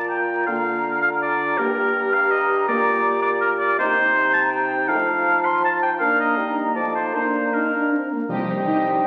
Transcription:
0.00 0.42 A#2 soft
0.00 1.53 F4 soft
0.00 1.53 A#5 soft
0.09 0.46 G5 medium
0.46 1.59 D3 soft
0.46 0.60 A#3 soft
0.46 0.60 F4 soft
0.46 1.01 F5 medium
1.02 1.10 F5 medium
1.22 1.59 D5 medium
1.58 2.68 G2 medium
1.58 1.72 A#3 medium
1.58 3.75 G4 medium
1.58 1.71 G4 soft
1.58 2.15 A#4 medium
1.58 3.48 A#5 medium
2.14 2.32 F5 medium
2.31 2.68 D#5 medium
2.68 3.77 A#2 medium
2.68 2.81 A#3 medium
2.68 2.81 G4 medium
2.68 3.21 D5 medium
3.22 3.31 D5 medium
3.41 3.50 A#4 medium
3.59 3.78 D5 medium
3.78 4.91 C3 medium
3.78 3.92 A#3 medium
3.78 3.91 D#4 medium
3.78 5.97 D#4 medium
3.78 4.33 C5 medium
3.78 4.90 A#5 medium
4.33 4.42 A5 medium
4.50 4.90 G5 medium
4.88 5.99 F3 medium
4.88 5.02 A3 medium
4.88 5.02 D#4 medium
4.88 5.46 F5 medium
4.88 6.00 A5 medium
5.45 5.63 C6 medium
5.65 5.73 A5 medium
5.82 5.91 G5 medium
5.99 6.39 A#3 medium
5.99 6.36 A#3 soft
5.99 6.36 D4 soft
5.99 6.18 F5 medium
5.99 6.35 A#5 soft
6.20 6.55 D#5 medium
6.37 6.75 G3 soft
6.37 6.76 A#3 soft
6.37 6.75 D#4 soft
6.37 6.76 A#5 soft
6.75 7.16 F3 soft
6.75 7.14 A3 soft
6.75 7.14 D#4 soft
6.75 7.17 D#4 soft
6.75 6.94 D5 medium
6.75 7.15 A5 soft
6.95 7.14 C5 soft
7.14 8.11 A#3 soft
7.14 7.53 A#3 soft
7.14 7.53 D4 soft
7.14 7.52 D4 soft
7.14 7.55 C5 medium
7.14 7.52 A#5 soft
7.53 8.10 D4 soft
7.53 7.72 D#4 soft
7.53 7.92 A#4 soft
7.53 8.10 A#5 soft
7.73 7.92 D4 soft
7.92 8.11 C4 soft
8.13 8.21 A#3 soft
8.29 8.63 C2 soft
8.29 8.82 C3 medium
8.29 8.42 F3 medium
8.29 9.07 G3 soft
8.29 8.48 D#4 soft
8.29 8.48 G4 soft
8.29 9.07 C5 soft
8.29 9.07 D#5 soft
8.29 8.48 D#5 soft
8.29 9.07 G5 soft
8.48 8.68 D#4 soft
8.48 8.68 G4 soft
8.48 8.68 C5 soft
8.60 8.68 D#3 soft
8.67 9.01 C2 soft
8.67 8.86 D#4 soft
8.67 8.95 D#4 medium
8.67 8.87 G4 soft
8.67 8.86 D#5 soft
8.86 9.05 D#4 soft
8.86 9.05 G4 soft
8.86 9.05 C5 soft
8.96 9.00 D4 medium

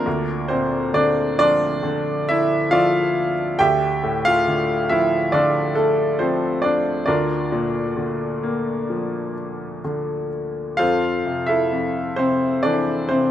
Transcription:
0.00 0.46 A#3 medium
0.00 0.46 D4 medium
0.00 0.46 F4 medium
0.00 0.52 A#4 medium
0.06 3.55 D2 medium
0.48 2.24 A#2 soft
0.48 0.91 C4 medium
0.48 0.95 C5 medium
0.94 1.82 D3 soft
0.94 1.37 D4 medium
0.94 1.37 D5 medium
1.39 2.70 F3 medium
1.39 2.25 D4 medium
1.39 2.25 F4 medium
1.39 2.31 D5 loud
1.83 3.55 D3 medium
2.29 2.70 E4 medium
2.29 2.73 E5 medium
2.71 3.56 F3 medium
2.71 3.34 F4 medium
2.71 3.34 D5 medium
2.71 3.33 F5 medium
3.59 7.03 D2 medium
3.59 4.22 G4 medium
3.59 4.22 E5 medium
3.59 4.21 G5 loud
4.03 5.72 A2 medium
4.25 4.87 F4 medium
4.25 4.87 A4 medium
4.25 4.86 F5 loud
4.48 5.32 D3 soft
4.89 6.19 F3 medium
4.89 5.31 E4 medium
4.89 5.34 E5 medium
5.32 7.03 D3 medium
5.32 5.74 D4 medium
5.32 5.74 F4 medium
5.32 5.74 A4 medium
5.32 5.73 D5 medium
5.75 6.18 A3 medium
5.75 6.20 A4 medium
6.19 7.05 F3 soft
6.19 6.61 C4 medium
6.19 6.64 C5 medium
6.62 7.05 D4 medium
6.62 7.04 D5 medium
7.06 10.75 D2 medium
7.06 9.81 D4 medium
7.06 9.81 F4 medium
7.06 9.81 A#4 medium
7.06 9.80 D5 medium
7.52 9.33 A#2 medium
7.97 9.81 D3 soft
8.43 10.28 A#3 soft
8.90 10.75 F3 soft
9.85 10.76 D3 soft
10.77 11.71 F2 soft
10.77 11.45 F4 medium
10.77 11.45 A4 medium
10.77 11.45 C5 medium
10.77 11.50 F5 medium
11.26 12.16 C3 soft
11.46 12.14 E4 medium
11.46 12.14 A4 medium
11.46 12.19 E5 medium
11.72 13.30 F2 soft
12.16 13.09 C3 soft
12.16 12.61 C4 medium
12.16 12.65 C5 medium
12.63 13.30 E3 soft
12.63 13.07 D4 medium
12.63 13.06 A4 soft
12.63 13.10 D5 medium
13.09 13.30 C3 soft
13.09 13.30 C4 medium
13.09 13.30 C5 medium

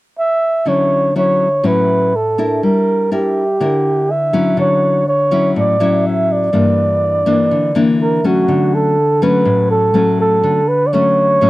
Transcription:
0.19 0.70 E5 medium
0.65 1.61 D3 medium
0.65 1.11 F#3 soft
0.65 1.11 C#4 soft
0.65 1.11 E4 soft
0.65 1.16 C#5 medium
1.16 1.47 F#3 medium
1.16 1.47 C#4 soft
1.16 1.47 E4 medium
1.16 1.68 C#5 medium
1.63 2.59 A2 medium
1.63 2.12 F#3 medium
1.63 2.12 C#4 soft
1.63 2.13 E4 soft
1.63 2.17 B4 medium
2.16 2.66 A4 medium
2.38 3.07 D4 medium
2.38 3.07 E4 medium
2.38 3.07 A#4 medium
2.63 3.58 G3 medium
2.63 3.12 A#4 medium
3.11 3.42 D4 soft
3.11 3.43 E4 soft
3.11 4.13 G4 medium
3.11 3.43 A#4 medium
3.60 4.55 D3 medium
3.60 4.29 D4 medium
3.60 4.29 E4 medium
3.60 4.30 A#4 soft
4.11 4.59 E5 medium
4.33 5.02 F#3 medium
4.33 5.03 C#4 medium
4.33 5.03 E4 medium
4.57 5.52 D3 medium
4.57 5.04 C#5 medium
5.08 5.53 C#5 medium
5.31 5.76 F#3 medium
5.31 5.76 C#4 medium
5.31 5.76 E4 medium
5.56 6.51 A2 medium
5.56 6.08 D5 medium
5.80 6.49 F#3 medium
5.80 6.49 C#4 medium
5.80 6.50 E4 medium
6.07 6.34 E5 medium
6.32 7.84 D5 medium
6.53 7.48 G2 medium
6.53 7.22 E3 soft
6.53 7.22 A#3 soft
6.53 7.23 D4 medium
7.26 7.71 E3 medium
7.26 7.71 A#3 medium
7.26 7.71 D4 medium
7.51 8.46 D3 medium
7.75 8.20 E3 medium
7.75 8.20 A#3 medium
7.75 8.20 D4 medium
8.01 8.28 A#4 medium
8.24 8.95 F#3 medium
8.24 8.95 A3 medium
8.24 8.96 C#4 medium
8.24 8.76 F#4 medium
8.48 9.43 D3 medium
8.74 9.25 A4 medium
9.22 9.91 F#3 medium
9.22 9.91 A3 medium
9.22 9.91 C#4 medium
9.22 9.70 B4 medium
9.45 10.41 A2 medium
9.71 10.16 A4 medium
9.94 10.60 F#3 medium
9.94 10.60 A3 medium
9.94 10.60 C#4 medium
10.21 10.70 A4 medium
10.43 11.39 D3 medium
10.68 10.89 B4 medium
10.87 10.94 D5 medium
10.93 11.37 F#3 medium
10.93 11.38 A3 medium
10.93 11.38 C#4 medium
10.93 11.49 C#5 loud
11.41 11.49 A2 medium
11.41 11.49 F#3 soft
11.41 11.49 A3 soft
11.41 11.49 C#4 medium

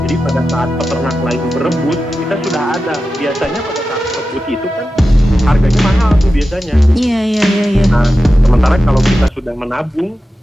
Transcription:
0.00 4.94 E2 medium
0.00 4.94 B2 medium
0.00 4.94 B3 medium
0.00 4.94 E4 medium
0.00 4.94 B4 medium
0.00 riser medium
0.09 closed hi-hat medium
0.29 closed hi-hat medium
0.49 closed hi-hat medium
0.81 closed hi-hat soft
0.83 closed hi-hat medium
0.87 closed hi-hat medium
0.90 closed hi-hat medium
1.11 closed hi-hat medium
1.31 closed hi-hat medium
1.51 closed hi-hat medium
1.72 closed hi-hat medium
1.92 closed hi-hat medium
2.13 closed hi-hat medium
2.44 closed hi-hat soft
2.47 closed hi-hat medium
2.50 closed hi-hat medium
2.54 closed hi-hat medium
2.74 closed hi-hat medium
2.94 closed hi-hat medium
3.15 closed hi-hat medium
3.35 closed hi-hat medium
3.56 closed hi-hat soft
3.76 closed hi-hat medium
4.07 closed hi-hat soft
4.10 closed hi-hat medium
4.14 closed hi-hat medium
4.14 swell medium
4.98 5.28 E1 medium
4.98 kick loud
4.98 closed hi-hat medium
4.98 crash loud
4.98 impact medium
5.19 closed hi-hat medium
5.29 5.48 B1 loud
5.39 closed hi-hat medium
5.50 5.89 E1 loud
5.70 closed hi-hat medium
5.73 closed hi-hat medium
5.77 snare loud
5.77 clap medium
5.77 closed hi-hat medium
5.80 closed hi-hat medium
5.91 6.30 B1 loud
6.01 closed hi-hat medium
6.11 kick loud
6.21 closed hi-hat medium
6.41 open hi-hat medium
6.62 closed hi-hat medium
6.72 6.91 D2 medium
6.82 closed hi-hat medium
7.03 closed hi-hat medium
7.34 closed hi-hat soft
7.37 closed hi-hat medium
7.40 snare loud
7.40 clap medium
7.40 closed hi-hat medium
7.43 closed hi-hat medium
7.64 closed hi-hat medium
7.74 7.93 E1 loud
7.84 closed hi-hat medium
7.95 8.14 F1 loud
8.05 open hi-hat medium
8.15 8.23 E1 loud
8.25 8.54 E1 loud
8.25 kick loud
8.25 closed hi-hat medium
8.45 closed hi-hat medium
8.56 8.75 B1 loud
8.66 closed hi-hat medium
8.76 9.16 E1 loud
8.97 closed hi-hat soft
9.00 closed hi-hat medium
9.03 snare loud
9.03 clap medium
9.03 closed hi-hat medium
9.07 closed hi-hat medium
9.17 9.28 B1 loud

